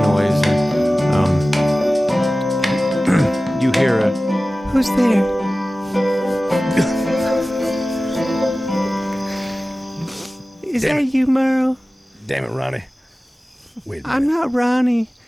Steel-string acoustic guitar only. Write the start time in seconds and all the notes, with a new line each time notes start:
Already playing: D3 A3 D4 F#4 D5
0.43 D3 A3 D4 F#4 D5
0.71 D4 F#4 D5
0.98 A3 D4 F#4 D5
1.54 D3 A3 D4 F#4 D5
1.81 D4 F#4 D5
2.09 C3 E3 G3 C4 E4 C5
2.63 C3 E3 G3 C4 E4 C5
2.91 G3 C4 E4 C5
3.18 G3 C4 E4 C5
3.74 C3 E3 G3 C4 E4 C5
4.01 G3 C4 E4 C5
4.28 G3 D4 G4 B4
4.84 G3 D4 G4 B4
5.10 D4 G4 B4
5.39 G3 D4 G4 B4
5.93 G3 D4 G4 B4
6.22 D4 G4 B4
6.50 A2 E3 A3 C4 E4 C5
7.04 A2 E3 A3 C4 E4 C5
7.31 A3 C4 E4 C5
7.59 A3 C4 E4 C5
8.15 A2 E3 A3 C4 E4 C5
8.42 A3 C4 E4 C5
8.68 G3 D4
8.73 G4 B4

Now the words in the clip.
noise. And um, he, you hear a, "Who's there? Is Is that you, Merle? damn it, Ronnie. Wait, I'm not Ronnie.